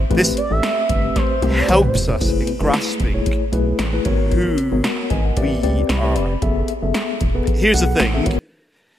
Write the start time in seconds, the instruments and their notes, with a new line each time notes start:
0.10 analog synth bass A1, tine electric piano A3 C4 G4 B4, kick, closed hi-hat
0.37 analog synth lead D5, closed hi-hat
0.50 analog synth bass A1, tine electric piano A3 C4 G4 A4, analog synth lead E5
0.63 snare, closed hi-hat
0.89 analog synth bass G1, tine electric piano A3 C4 G4 B4, analog synth lead E5, kick, closed hi-hat
1.03 tine electric piano A3 C4 G4 B4
1.16 analog synth lead C5, kick, snare, closed hi-hat
1.42 analog synth bass C2, tine electric piano A3 C4 G4 A#4, closed hi-hat, high tom
1.49 tine electric piano B4
1.60 analog synth lead D5
1.68 analog synth bass B1, analog synth lead C5, closed hi-hat, mid tom
1.79 analog synth lead B4, mid tom
1.88 analog synth lead C5
1.94 analog synth bass F1, floor tom, open hi-hat
2.09 floor tom
2.21 analog synth bass F#1, tine electric piano A3 E4 G#4 B4, kick, closed hi-hat, crash
2.47 closed hi-hat
2.61 analog synth bass F#1, tine electric piano A3 E4 G#4 B4
2.74 snare, closed hi-hat
3.00 analog synth bass E1, kick, closed hi-hat
3.13 tine electric piano A3 E4 G#4 C#5
3.26 kick, closed hi-hat
3.52 analog synth bass B1, tine electric piano A3 E4 G#4 B4, closed hi-hat
3.79 analog synth bass A1, snare, closed hi-hat
3.93 tine electric piano A3 E4 G#4 B4
4.05 analog synth bass G#1, tine electric piano B3 F#4 A#4 C#5, kick, closed hi-hat
4.32 kick, closed hi-hat
4.58 closed hi-hat
4.71 analog synth bass G#1, tine electric piano B3 F#4 A#4 C#5
4.84 tine electric piano A#4 F#5, snare, closed hi-hat
5.10 analog synth bass G#1, tine electric piano B4 D#5 G#5, kick, closed hi-hat
5.25 tine electric piano A#4 F#5
5.37 analog synth bass A1, tine electric piano C4 G4 B4 D5 E5, kick, closed hi-hat
5.63 analog synth bass C#2, tine electric piano C4 G4 B4 D5 G5, closed hi-hat
5.89 analog synth bass C2, tine electric piano B5, snare, closed hi-hat
6.03 tine electric piano C4 G4 B4 D5
6.16 analog synth bass F1, tine electric piano B5, closed hi-hat
6.42 analog synth bass F#1, tine electric piano B3 G#4 A4 E5, kick, closed hi-hat
6.68 closed hi-hat
6.82 analog synth bass F#1, tine electric piano B3 G#4 A4 E5
6.94 snare, closed hi-hat
7.21 analog synth bass E1, kick, closed hi-hat
7.34 tine electric piano B3 G#4 A4 B4
7.47 kick, closed hi-hat
7.73 analog synth bass B1, tine electric piano B3 G#4 A4 F#5, closed hi-hat
8.00 analog synth bass A1, snare, closed hi-hat
8.13 tine electric piano B3 G#4 A4 E5
8.26 analog synth bass G#1, tine electric piano B3 F#4 A#4 C#5, kick, closed hi-hat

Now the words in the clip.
This helps us in grasping who we are. But here's the thing